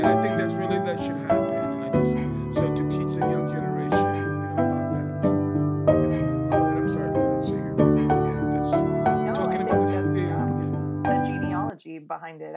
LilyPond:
<<
  \new Staff \with { instrumentName = "Felt piano" } { \time 3/4 \key g \major \tempo 4 = 93 <g' cis'' e'' g''>2 <e' cis'' e''>4 | <b fis' b'>4 <d' fis' d''>4 <fis' b' fis''>4 | <g' b' d'' g''>4 <e' b' e''>4 <d' b' d''>4 | <ees' g' c'' ees''>4 <g' ees'' g''>4 <c' ees' c''>4 |
<d' fis' a' d''>8 <fis' a' fis''>4 <e' e''>8 <fis' a' fis''>4 | <g' b' d'' g''>2 <b' d'' g''>4 | }
  \new Staff \with { instrumentName = "Felt piano" } { \clef bass \time 3/4 \key g \major a,8 e8 g8 cis'8 g8 cis'8 | d,8 a,8 d8 fis8 a8 fis8 | g,8 d8 b8 d8 g,8 d8 | ees,8 c8 ees8 g8 ees8 g8 |
d,8 a,8 d8 fis8 a8 fis8 | g,8 d8 b8 d'8 b8 d'8 | }
>>